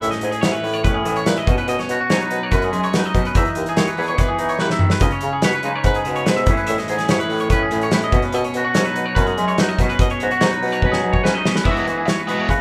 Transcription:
Already playing: A2 C#4 C#5
0.01 A2 E5, closed hi-hat
0.11 D#5, snare, closed hi-hat
0.21 G#2 G#4, closed hi-hat
0.31 G#4, closed hi-hat
0.41 G#2 E3 E4 C#5, snare, closed hi-hat
0.52 B4, closed hi-hat
0.63 A2, open hi-hat
0.74 C#5, closed hi-hat
0.84 A2 C#4 B4, kick, closed hi-hat
0.94 G#4
1.05 A2 E3, closed hi-hat
1.16 C#5, closed hi-hat
1.26 A#2 E4 B4, snare, closed hi-hat
1.36 D#5, closed hi-hat
1.47 B2 C#4, kick, closed hi-hat
1.58 B4, closed hi-hat
1.67 B2 D#5, closed hi-hat
1.79 C#5, snare, closed hi-hat
1.89 B2 F#4, closed hi-hat
2.00 F#4
2.10 G#2 F#3 D#4 C#5, snare, closed hi-hat
2.20 B4, closed hi-hat
2.31 B2, closed hi-hat
2.43 C#5
2.51 F#2 C#4 B4, kick, closed hi-hat
2.62 G#4, closed hi-hat
2.72 F#2 G#3, closed hi-hat
2.83 C#5, closed hi-hat
2.93 B2 D#4 B4, snare, closed hi-hat
3.04 D#5, closed hi-hat
3.14 B2 C#4, kick, closed hi-hat
3.25 B4, closed hi-hat
3.35 E2 E3 D#4 E5, kick, closed hi-hat
3.45 D#5, closed hi-hat
3.55 D#2, closed hi-hat
3.66 G#4, closed hi-hat
3.76 D#2 G#4 C#5, snare, closed hi-hat
3.87 B4, closed hi-hat
3.97 E2 B3 G#4, open hi-hat
4.07 C#5, closed hi-hat
4.18 E3 B4, kick, closed hi-hat
4.28 G#4
4.39 E3 D#4, closed hi-hat
4.49 C#5, closed hi-hat
4.59 D#2 E3 B4, snare
4.70 E5, snare
4.79 D#3, mid tom
4.90 B4, snare
5.00 C#2 C#3 C#4 D#5, kick, closed hi-hat
5.11 C#5, closed hi-hat
5.21 C#3, closed hi-hat
5.33 G#4
5.42 B2 B4 C#5, snare, closed hi-hat
5.52 B4, closed hi-hat
5.63 C#3 G#3 D#4, closed hi-hat
5.75 C#5
5.84 G#2 B4, kick, closed hi-hat
5.94 G#4, closed hi-hat
6.05 B2 C#3, closed hi-hat
6.15 C#5, closed hi-hat
6.26 G#2 B2 B4, snare, closed hi-hat
6.37 E5, closed hi-hat
6.46 A2 E3 C#4, kick, closed hi-hat
6.50 E4 G#4
6.57 B4, closed hi-hat
6.67 A2 E5, closed hi-hat
6.78 D#5, snare, closed hi-hat
6.88 G#2 G#4, closed hi-hat
6.98 G#4, snare, closed hi-hat
7.08 G#2 E3 E4 C#5, snare, closed hi-hat
7.19 B4, closed hi-hat
7.29 A2, open hi-hat
7.40 C#5, closed hi-hat
7.50 A2 C#4 B4, kick, closed hi-hat
7.63 G#4
7.71 A2, closed hi-hat
7.81 C#5, closed hi-hat
7.91 A2 E4 B4, snare, closed hi-hat
8.02 D#5, closed hi-hat
8.12 B2 C#4, kick, closed hi-hat
8.22 B4, closed hi-hat
8.32 B2 D#5, closed hi-hat
8.44 C#5, closed hi-hat
8.54 B2 F#4, closed hi-hat
8.64 F#4
8.74 G#2 F#3 C#4 C#5, snare, closed hi-hat
8.85 D#4 B4, closed hi-hat
8.96 B2, closed hi-hat
9.06 C#5
9.15 F#2 C#4 B4, kick, closed hi-hat
9.26 G#4, closed hi-hat
9.38 F#2 G#3, closed hi-hat
9.48 C#5, closed hi-hat
9.58 B2 D#4 B4, snare, closed hi-hat
9.68 D#5, closed hi-hat
9.79 B2 C#4, kick, snare, closed hi-hat
9.89 B4, closed hi-hat
9.99 B2 D#5, kick, closed hi-hat
10.10 C#5, closed hi-hat
10.20 G#2 F#4, closed hi-hat
10.31 F#4, closed hi-hat
10.41 G#2 F#3 D#4 C#5, snare, closed hi-hat
10.51 B4, closed hi-hat
10.62 B2, open hi-hat
10.72 C#5, closed hi-hat
10.82 B2 C#4 B4, kick
10.92 G#4, snare
11.03 F#2 B2
11.13 C#5, kick
11.24 G#2 C#4 B4, snare
11.35 D#4 D#5
11.45 B2 C#4, snare
11.56 B4, snare
11.64 E3 G#3 B3 E4 G#4 E5, kick, crash
11.68 B3 E4 F#4
11.77 D#5, closed hi-hat
11.86 E3, muted overdriven electric guitar stroke, closed hi-hat
11.90 F#4
11.98 G#4
12.05 C#5, muted overdriven electric guitar stroke, snare, closed hi-hat
12.18 B4, closed hi-hat
12.27 B2 G#3 B3 E4 F#4 G#4, closed hi-hat
12.40 C#5
12.49 C#3 F#4 B4, muted overdriven electric guitar stroke, kick, closed hi-hat

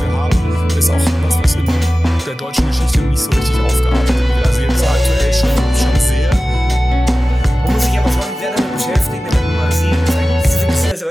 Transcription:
Already playing: E2 A3 B3 D4 E4 B4 D6
0.29 E2 A3 B3, kick, closed hi-hat
0.34 D3 E4
0.55 E4
0.69 closed hi-hat
0.92 C#4
1.07 snare, closed hi-hat, maracas
1.29 B3
1.44 E2 D4, kick, closed hi-hat
1.66 snare, triangle
1.81 B3, closed hi-hat, triangle
2.04 E4, snare
2.19 closed hi-hat
2.42 B3
2.56 B1, snare, closed hi-hat, maracas
2.79 B3, closed hi-hat
2.93 A3 B3 D4, kick, closed hi-hat
2.97 E4
3.29 B1 A3 B3 A4, kick
3.33 D3 F#4 A4, closed hi-hat
3.54 E4
3.69 closed hi-hat
3.91 C#4, snare
4.06 B4, snare, closed hi-hat, maracas
4.29 B3
4.44 B1 D4, kick, closed hi-hat
4.69 snare
4.82 B3 C#5, open hi-hat
5.04 E4, triangle
5.20 A1, closed hi-hat
5.42 B3, snare
5.55 B1 A3 B3 D4 D5, snare, closed hi-hat, maracas
5.59 F#4
5.79 B3, snare
5.94 D4, kick, closed hi-hat
6.28 A3 B3
6.32 B1 D3 F#5, kick, closed hi-hat
6.36 F#4
6.54 E4
6.70 closed hi-hat
6.91 C#4
7.07 snare, closed hi-hat, maracas
7.29 B3
7.44 B1 D4, kick, closed hi-hat
7.67 snare, triangle
7.82 B3, closed hi-hat, triangle
8.05 E4, snare
8.21 closed hi-hat
8.42 B3
8.55 A3 B3 D4 F#4, snare, closed hi-hat, maracas
8.79 B3, closed hi-hat
8.95 D4, kick, closed hi-hat
9.28 A3 B3
9.32 E2 D3 B3 E4 B4, kick, closed hi-hat
9.54 E4
9.71 closed hi-hat
9.91 C#4, snare
10.06 snare, closed hi-hat, maracas
10.10 C#5
10.29 B3
10.44 E2 D4, kick, closed hi-hat
10.69 snare
10.82 B3 D5, open hi-hat

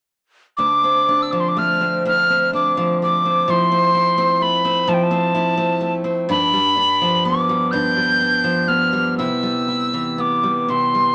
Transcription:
0.57 D2 D4 D6
0.84 C4
1.09 D4
1.22 E6
1.31 F3 D6
1.40 C6
1.49 D6
1.57 A3 F6
1.81 C4
2.05 D2 D4 F6
2.30 C4
2.53 D4 D6
2.77 F3
3.02 A3 D6
3.25 C4
3.48 F3 E4 C6
3.72 C4
3.95 E4
4.18 C4
4.41 A3 B5
4.65 C4
4.87 F3 E4 A5
4.94 G5
5.03 A5
5.11 C4
5.35 E4
5.57 C4
5.81 A3
6.04 C4
6.29 G2 D4 B5
6.53 G3
6.77 D4
7.01 F3
7.25 B3 D6
7.49 G3
7.71 G2 D4 G6
7.97 G3
8.20 D4
8.44 F3
8.68 B3 F6
8.93 G3
9.18 C3 E4 E6
9.43 G3
9.68 E4
9.94 E3
10.18 B3 D6
10.43 G3
10.68 C3 E4 C6
10.94 G3

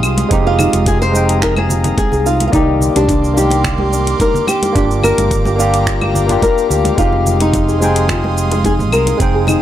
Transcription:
Already playing: G#3 C4 D#4 G4 F5 G5 C6 D#6
0.03 C2 F4, cabasa, claves
0.17 closed hi-hat, muted conga, high conga, cabasa
0.28 F1 G#3 C4 D#4 A#5, kick, closed hi-hat, cabasa
0.34 G4
0.45 F4 G#4
0.59 D#4, muted conga, low conga, cabasa, claves
0.73 F1, closed hi-hat, high conga, cabasa
0.86 F4 G#4, kick, closed hi-hat, cabasa
1.02 C5, cabasa
1.12 G#3 C4 D#4, muted conga, cabasa
1.17 G5
1.29 G#4, closed hi-hat, cabasa
1.42 D#4 A#4, finger snap, kick, closed hi-hat, cabasa
1.57 G#4, muted conga, high conga, claves
1.69 F4, low conga, cabasa
1.84 closed hi-hat, low conga, cabasa
1.97 G#4, kick, closed hi-hat, high conga, cabasa
2.12 C2 G#4, muted conga, cabasa
2.26 D#4 F4, cabasa
2.40 closed hi-hat, high conga, cabasa
2.48 A#3 F4
2.52 C2 D#3 D#4 G4 A#4 D5 C6 D6, kick, closed hi-hat, muted conga, cabasa
2.81 low conga, cabasa
2.95 C2 D4 G4, closed hi-hat, high conga, cabasa
3.08 D4, kick, closed hi-hat, muted conga, cabasa
3.24 cabasa
3.34 A#3 D4 D#4 G4, high conga, cabasa
3.39 G4
3.50 closed hi-hat, muted conga, cabasa
3.64 finger snap, kick, closed hi-hat, low conga, cabasa
3.78 G4, high conga
3.92 D4, cabasa
4.07 closed hi-hat, muted conga, cabasa
4.20 D#4 A#4, kick, closed hi-hat, high conga, cabasa
4.34 low conga, cabasa
4.47 G4, muted conga, cabasa, claves
4.62 G4, closed hi-hat, high conga, cabasa
4.73 G1 A#3 D4 F4 G4 F5 A#5, kick, closed hi-hat, cabasa
4.78 G4
4.91 cabasa
5.03 F4 A#4, muted conga, low conga, cabasa, claves
5.18 G1, closed hi-hat, high conga, cabasa
5.31 kick, closed hi-hat, cabasa
5.45 G4, muted conga, cabasa
5.56 A#3 D4 F4, cabasa
5.62 G4
5.74 closed hi-hat, cabasa
5.87 F4, finger snap, kick, closed hi-hat, cabasa
6.01 muted conga, high conga, claves
6.14 D5, low conga, cabasa
6.27 A#3 D4 F4 A#4, closed hi-hat, low conga, cabasa
6.32 G4
6.42 G4 A#4, kick, closed hi-hat, muted conga, high conga, cabasa
6.58 cabasa
6.70 D2 G4 A#4, cabasa
6.84 D4, closed hi-hat, high conga, cabasa
6.95 F1 G#3 C4 D#4 F4 C6 D#6, kick, closed hi-hat, cabasa
7.01 G4
7.13 muted conga
7.26 F4, low conga, cabasa
7.40 D#4, closed hi-hat, high conga, cabasa
7.54 kick, closed hi-hat, muted conga, cabasa
7.68 G#4, cabasa
7.79 G#3 C4 D#4 G#4, high conga, cabasa
7.84 G5
7.96 closed hi-hat, cabasa
8.09 F4, finger snap, kick, closed hi-hat, muted conga, low conga, cabasa
8.24 high conga
8.38 cabasa
8.51 G#4, closed hi-hat, muted conga, cabasa
8.64 D#4 G#4, kick, closed hi-hat, high conga, cabasa
8.79 low conga, cabasa
8.92 C2 F4 A#4, cabasa, claves
9.07 closed hi-hat, muted conga, high conga, cabasa
9.17 F1 G#3 C4 D#4 G#4 A#5, kick, closed hi-hat, cabasa
9.23 G5
9.34 G#4
9.47 D#4, muted conga, low conga, cabasa, claves

